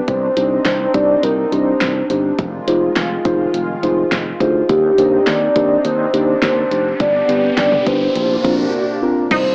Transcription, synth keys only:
0.37 D4 D#4 G4 C5
0.94 D4 D#4 G4 C5
1.52 D4 D#4 G4 C5
2.10 D4 D#4 G4 C5
2.67 D#4 F4 G#4 C5
3.25 D#4 F4 G#4 C5
3.83 D#4 F4 G#4 C5
4.41 D#4 F4 G#4 C5
4.98 D4 D#4 G4 C5
5.56 D4 D#4 G4 C5
6.14 D4 D#4 G4 C5
6.71 D4 D#4 G4 C5
7.29 B3 D4 G4 B4
7.87 B3 D4 G4 B4
8.45 C4 D4 F4 A#4
9.02 C4 D4 F4 A#4

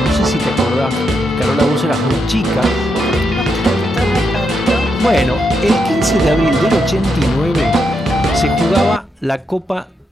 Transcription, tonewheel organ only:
Already playing: A4
0.05 A3 C4 D4 E4 F#4
1.58 A3 C4 D4 E4 A4
2.43 A3 B3 C#4 E4 G4
2.94 A3 B3 C#4 E4 G4
6.00 A3 B3 D4 F4 G4
8.24 A3 C4 D4 E4 F#4

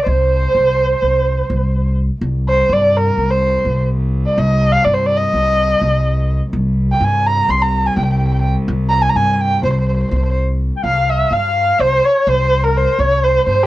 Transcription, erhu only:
0.07 C5
2.49 C5
2.73 D5
2.97 A#4
3.30 C5
4.26 D5
4.39 D#5
4.72 F5
4.85 D5
4.94 C5
5.06 D5
5.17 D#5
6.91 G5
7.04 G#5
7.26 A#5
7.50 C6
7.62 A#5
7.86 G#5
7.97 G5
8.04 G5
8.12 G5
8.18 G5
8.27 G5
8.33 G5
8.40 G5
8.90 A#5
9.02 G#5
9.09 A#5
9.16 G#5
9.33 G#5
9.41 G5
9.64 C5
9.72 C5
9.80 C5
9.88 C5
9.95 C5
10.02 C5
10.10 C5
10.17 C5
10.24 C5
10.31 C5
10.85 F5
11.10 E5
11.33 F5
11.81 C5
12.06 C#5
12.29 C5
12.64 A#4
12.77 C5
13.00 C#5
13.24 C5
13.46 C5

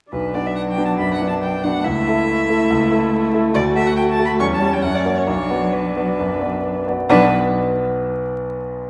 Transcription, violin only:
0.12 B4
0.34 D5
0.46 E5
0.56 F#5
0.71 G5
0.86 A5
0.99 B5
1.14 F#5
1.28 A5
1.42 G5
1.63 F#5
1.84 E5
3.54 D5
3.76 E5
3.87 F#5
3.97 G5
4.12 A5
4.26 B5
4.40 C#6
4.55 A5
4.73 G5
4.82 F#5
4.95 D5
5.17 C#5
5.27 C#5
5.73 B4
7.09 B4

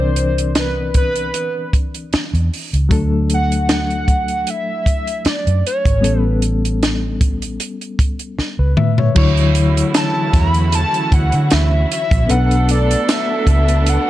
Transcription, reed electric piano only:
Already playing: E3 C4 D4 A#4 D5
2.89 F#3 A3 D4 A4
6.01 G3 B3 C#4 A4
8.59 B4
8.77 E5
8.99 C#5
9.15 D3 F#3 E4 C#5
12.26 B3 C#4 A4 B4
12.34 D4

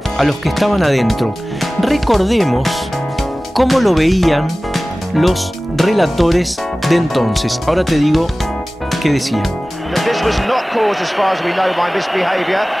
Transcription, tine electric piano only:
0.05 B3 D#4 E4 G#4
0.46 B3 D#4 E4 G#4
0.98 B3 D#4 E4 G#4
1.61 B3 D#4 E4 G#4
2.40 B3 D#4 E4 G#4
2.65 B3 D#4 E4 G#4
2.91 B3 D#4 E4 G#4
4.23 A#3 C#4 E4 G#4
4.63 A#3 C#4 E4 G#4
5.15 A#3 C#4 E4 A#4
5.79 A#3 C#4 E4 A#4
6.58 A3 C#4 E4 F#4
6.84 A3 C#4 E4 F#4
7.10 A3 C#4 E4 F#4
7.62 B3 E4
7.77 C#4 F#4
8.03 D#4 G#4
8.14 E4 A4
8.29 F#4 B4
8.40 B3 D#4 E4 G#4
8.80 B3 D#4 E4 B4
9.33 B3 D#4 E4 G#4
9.96 B3 D#4 E4 G#4

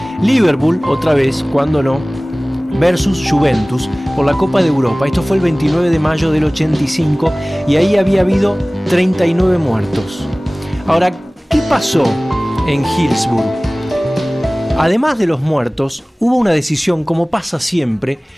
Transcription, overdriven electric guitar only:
Already playing: A2 E3 A3 C4 E4
0.85 A2 E3 A3 C4 E4
1.65 A2 E3 A3 C4 E4
2.72 C3 G3 C4 E4
3.51 C3 G3 C4 E4
4.86 C3 G3 C4 E4
5.65 C3 G3 C4 E4
6.99 G2 D3 G3 B3 D4
7.80 G2 D3 G3 B3 D4
9.13 G2 D3 G3 B3 D4
9.93 G2 D3 G3 B3 D4
11.52 A2 E3 A3 C4 E4
11.78 A3 C4 E4
12.04 E3 A3 C4 E4
12.31 A3 C4 E4
12.83 A3 C4 E4
13.10 A2 E3 A3 C4 E4
13.63 A2 E3 A3 C4 E4
13.91 A3 C4 E4
14.18 E3 A3 C4 E4
14.44 A3 C4 E4

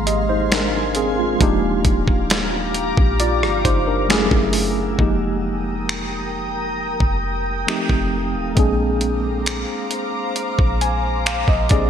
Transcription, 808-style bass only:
Already playing: G#1
1.41 D#1
1.85 D#1
2.98 A#1
3.42 G1
3.65 F#1
4.32 F#1
4.99 F1
7.01 F1
7.90 F1
8.35 D#1
8.57 A#1
10.59 A#1
11.48 A#1
11.71 A#1

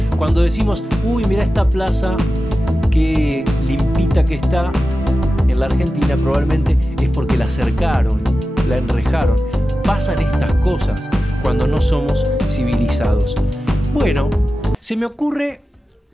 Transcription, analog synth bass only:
Already playing: A1
0.12 E2
0.28 A1
0.60 A1
0.92 A1
1.24 A1
1.40 A1
1.56 A1
1.88 A1
2.20 A1
2.52 A1
2.67 E2
2.83 A1
3.15 A1
3.47 A1
3.79 A1
3.95 A1
4.11 C2
4.43 C2
4.75 C2
5.07 C2
5.23 G1
5.38 C2
5.70 C2
6.02 C2
6.34 C2
6.50 C2
6.66 C2
6.98 C2
7.30 C2
7.62 C2
7.78 G1
7.94 C2
8.25 C2
8.58 G1
8.89 C2
9.05 C2
9.21 G1
9.53 G1
9.85 G1
10.17 G1
10.33 D2
10.49 G1
10.81 G1
11.13 G1
11.45 G1
11.61 G1
11.77 G1
12.09 G1
12.41 G1
12.73 G1
12.89 D2
13.04 G1
13.37 G1
13.68 G1
14.00 G1
14.17 G1
14.32 G#1
14.64 G#1

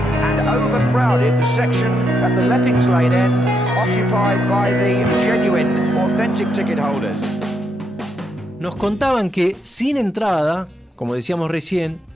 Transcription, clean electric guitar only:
Already playing: C#3 G#3 C#4 D#4 G#4
0.13 D#4
0.45 C#4
0.78 B2
1.10 B3
1.42 A#4
1.74 F#3
2.07 D#4
2.40 B3
2.75 B2
3.11 B3
3.47 G#4
3.66 A#4
3.85 F#3
4.24 D#4
4.64 B3
5.04 G#2 D#3 F#3
5.10 B3 D#4 A#4

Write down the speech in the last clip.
and overcrowded the section at the Leppings Lane end occupied by the genuine, authentic ticket holders. Nos contaban que sin entrada, como decíamos recién,